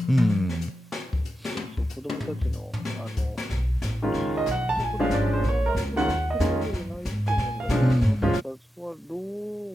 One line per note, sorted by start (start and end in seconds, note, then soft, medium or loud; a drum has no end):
0.17 mid tom medium
0.29 snare soft
0.49 snare soft
0.61 hi-hat pedal medium
0.92 snare loud
1.13 kick medium
1.25 hi-hat pedal medium
1.45 snare medium
1.57 high tom medium
1.77 kick medium
1.90 hi-hat pedal medium
2.09 high tom medium
2.20 floor tom medium
2.41 kick medium
2.53 hi-hat pedal medium
2.73 floor tom loud
2.85 snare medium
3.06 snare soft
3.17 kick medium
3.17 hi-hat pedal medium
3.37 snare medium
3.50 3.81 B1 medium
3.50 brush sweep soft
3.50 snare soft
3.82 4.14 A1 medium
3.82 snare medium
3.82 hi-hat pedal medium
4.02 4.44 D#3 medium
4.02 4.45 G#3 medium
4.02 4.45 C#4 medium
4.02 4.45 F4 medium
4.13 4.46 C#2 medium
4.13 brush sweep soft
4.13 snare soft
4.37 4.48 D#5 medium
4.46 4.76 B1 medium
4.46 snare medium
4.46 hi-hat pedal medium
4.51 4.69 F#5 medium
4.69 4.80 A5 loud
4.77 5.09 A#1 medium
4.77 brush sweep medium
4.77 snare soft
4.83 5.01 G#5 medium
5.00 5.41 F3 medium
5.00 5.42 G#3 medium
5.00 5.42 C#4 medium
5.00 5.42 D4 medium
5.00 5.12 F5 medium
5.10 5.42 G#1 medium
5.10 snare medium
5.10 hi-hat pedal medium
5.14 5.33 D5 medium
5.33 5.44 C5 medium
5.43 5.74 A#1 medium
5.43 brush sweep soft
5.43 snare soft
5.49 5.67 C#5 medium
5.66 5.73 A#4 loud
5.75 6.07 C#2 medium
5.75 snare medium
5.75 hi-hat pedal medium
5.96 6.07 D#3 medium
5.96 6.07 G#3 medium
5.96 6.07 C#4 medium
5.96 6.07 F4 medium
5.96 6.27 F#5 loud
5.96 snare soft
6.08 6.39 D#2 medium
6.08 brush sweep medium
6.08 snare soft
6.30 6.60 D#5 medium
6.39 6.71 F2 medium
6.39 6.59 D#3 medium
6.39 6.59 G#3 medium
6.39 6.59 C#4 medium
6.39 6.60 F4 medium
6.39 snare medium
6.39 hi-hat pedal medium
6.61 snare soft
6.73 6.92 F#2 medium
6.73 brush sweep soft
6.73 snare soft
6.93 muted upright bass stroke soft
7.05 7.37 G#2 medium
7.05 snare medium
7.05 hi-hat pedal medium
7.26 7.57 G#5 loud
7.26 snare soft
7.37 7.68 A#2 medium
7.37 brush sweep medium
7.37 snare soft
7.60 7.89 F5 medium
7.69 7.88 B2 medium
7.69 7.89 F3 medium
7.69 7.89 G#3 medium
7.69 7.89 C#4 medium
7.69 7.89 D4 medium
7.69 snare medium
7.69 hi-hat pedal medium
7.90 muted upright bass stroke soft
7.90 snare soft
8.01 8.33 G#2 medium
8.01 brush sweep medium
8.01 snare soft
8.22 8.33 F3 medium
8.22 8.33 G#3 medium
8.22 8.33 C#4 medium
8.22 8.33 F4 loud
8.22 kick medium
8.33 8.42 F2 medium
8.33 snare medium
8.33 hi-hat pedal medium